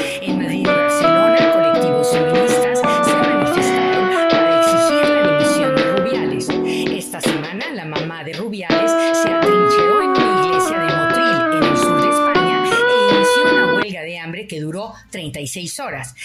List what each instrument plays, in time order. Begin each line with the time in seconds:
Already playing: fingered electric bass C#2, tenor saxophone C#4
0.27 fingered electric bass B1, tine electric piano E3 G3 B3 C4 D4, closed hi-hat
0.65 fingered electric bass C2, tenor saxophone D4, kick, closed hi-hat
1.00 tine electric piano C3 E3 G3 B3 D4, closed hi-hat
1.04 tenor saxophone E4
1.37 snare, closed hi-hat
1.71 tine electric piano E3 F#3 A3 B3 D4, closed hi-hat
1.77 tenor saxophone B3
2.11 fingered electric bass E2, snare
2.33 snare
2.48 fingered electric bass D2, snare
2.82 tine electric piano E3 F#3 A3 B3 D4 A5, tenor saxophone D4, mid tom
3.06 snare
3.20 fingered electric bass A#1, tine electric piano F#5, snare
3.42 floor tom
3.52 tine electric piano D3 F#3 A3, tenor saxophone F4
3.57 fingered electric bass B1, tine electric piano B3 C#4, tenor saxophone F#4, kick, crash
3.93 kick, closed hi-hat
4.16 tenor saxophone E4
4.30 snare, closed hi-hat
4.51 closed hi-hat
4.66 fingered electric bass A1, closed hi-hat
4.90 tenor saxophone D4
5.03 fingered electric bass F#1, kick, closed hi-hat
5.25 kick
5.39 tine electric piano F3 G3 A3 C4 D#4, closed hi-hat
5.63 tenor saxophone C4
5.76 fingered electric bass F1, snare, closed hi-hat
5.97 kick
6.11 fingered electric bass D#1, tine electric piano E3 G#3 B3 D4 F#4, closed hi-hat
6.47 tine electric piano E3 G#3 B3 D4 F#4, kick, closed hi-hat
6.86 kick, closed hi-hat
7.23 snare, closed hi-hat
7.44 closed hi-hat
7.61 closed hi-hat
7.96 kick, closed hi-hat
8.33 closed hi-hat
8.70 tenor saxophone E4, snare, closed hi-hat
9.06 closed hi-hat
9.27 kick
9.41 fingered electric bass E1, tine electric piano E3 A3 B3 C#4 G#4, tenor saxophone G#4, kick, closed hi-hat
9.78 kick, closed hi-hat
10.00 tenor saxophone F#4
10.15 snare, closed hi-hat
10.37 closed hi-hat
10.52 fingered electric bass E1, closed hi-hat
10.66 tenor saxophone D#4
10.73 tenor saxophone E4
10.88 fingered electric bass E2, kick, closed hi-hat
11.10 kick, closed hi-hat
11.26 closed hi-hat
11.46 tenor saxophone D#4
11.61 fingered electric bass D#2, tine electric piano D#3 G3 A#3 C4 F4, tenor saxophone D4, snare, closed hi-hat
11.83 kick
11.99 fingered electric bass C#2, closed hi-hat
12.34 fingered electric bass D2, tine electric piano E3 A3 B3 D4 F#4, tenor saxophone F#4, kick, closed hi-hat
12.71 tenor saxophone B4, kick, closed hi-hat
13.08 snare, closed hi-hat
13.43 fingered electric bass E2, tine electric piano E3 A3 B3 D4 E4, closed hi-hat
13.48 tine electric piano F#4, snare